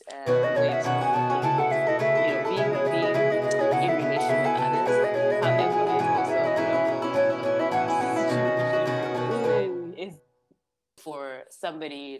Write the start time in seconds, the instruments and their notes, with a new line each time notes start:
0.26 bouzouki B2 D#3 C#4 F#4, accordion B2 B3, flute B4
0.43 bouzouki D#3 C#4 F#4, flute D#5
0.55 bouzouki B2 D#3 C#4 F#4, flute C#5
0.69 bouzouki F#4, flute F#5
0.73 bouzouki D#3 C#4, flute E5
0.84 bouzouki B2 D#3 C#4 F#4, flute F#5
1.01 bouzouki D#3 C#4 F#4, flute G#5
1.13 bouzouki B2 D#3 C#4 F#4, flute A5
1.30 bouzouki D#3 C#4 F#4, flute G#5
1.42 bouzouki C#3 A3 E4 A4, flute A5
1.58 bouzouki A3 E4 A4, flute F#5
1.70 bouzouki C#3 A3 E4 A4, flute E5
1.87 bouzouki A3 E4 A4, flute D#5
1.99 bouzouki C#3 A3 E4 A4, flute E5
2.15 bouzouki A3 E4 A4
2.28 bouzouki C#3 A3 E4 A4
2.45 bouzouki A3 E4 A4
2.56 bouzouki C#3 G#3 E4 G#4, flute E5
2.70 bouzouki G#4, flute D#5
2.75 bouzouki G#3 E4, flute C#5
2.85 bouzouki C#3 G#3 E4 G#4, flute E5
3.02 bouzouki G#3 E4 G#4, flute D#5
3.14 bouzouki C#3 G#3 E4 G#4, flute E5
3.30 bouzouki G#3 E4 G#4, flute D#5
3.42 bouzouki C#3 G#3 E4 G#4, flute D#5
3.59 bouzouki G#3 E4 G#4, flute C#5
3.71 bouzouki C#3 B3 E4 A4, flute F#5
3.88 bouzouki B3 E4 A4, flute E5
3.99 bouzouki C#3 B3 E4 A4, flute E5
4.16 bouzouki B3 E4 A4, flute F#5
4.29 bouzouki C#3 B3 E4 A4, flute E5
4.45 bouzouki B3 E4 A4, flute G#5
4.57 bouzouki C#3 B3 E4 A4, flute A5
4.73 bouzouki B3 E4 A4
4.86 bouzouki B2 G#3 E4 G#4, accordion B2 B3, flute B4
5.02 bouzouki G#3 E4 G#4, flute D#5
5.14 bouzouki B2 G#3 E4 G#4, flute C#5
5.30 bouzouki G#3 E4 G#4, flute D#5
5.42 bouzouki B2 G#3 E4 G#4, flute E5
5.58 bouzouki G#3 E4 G#4, flute F#5
5.70 bouzouki B2 G#3 E4 G#4, flute G#5
5.87 bouzouki G#3 E4 G#4, flute F#5
5.99 bouzouki G#2 E3 C#4 E4, flute G#5
6.15 bouzouki E3 C#4 E4, flute F#5
6.27 bouzouki G#2 E3 C#4 E4, flute E5
6.44 bouzouki E3 C#4 E4, flute D#5
6.56 bouzouki G#2 E3 C#4 E4, flute E5
6.73 bouzouki E3 C#4 E4
6.85 bouzouki G#2 E3 C#4 E4
7.02 bouzouki E3 C#4 E4
7.14 bouzouki A2 E3 C#4 E4, flute C#5
7.30 bouzouki E3 C#4 E4
7.43 bouzouki A2 E3 C#4 E4, flute C#5
7.59 bouzouki E3 C#4 E4, flute E5
7.71 bouzouki A2 E3 C#4 E4, flute F#5
7.88 bouzouki E3 C#4 E4, flute G#5
8.00 bouzouki A2 E3 C#4 E4, flute F#5
8.16 bouzouki E3 C#4 E4, flute E5
8.29 bouzouki B2 D#3 C#4 F#4, flute D#5
8.45 bouzouki D#3 C#4 F#4
8.57 bouzouki B2 D#3 C#4 F#4
8.73 bouzouki D#3 C#4 F#4
8.86 bouzouki B2 D#3 C#4 F#4
9.03 bouzouki D#3 C#4 F#4
9.15 bouzouki B2 D#3 C#4 F#4
9.31 bouzouki D#3 C#4 F#4
9.44 bouzouki B2 D#3 C#4 F#4, flute B4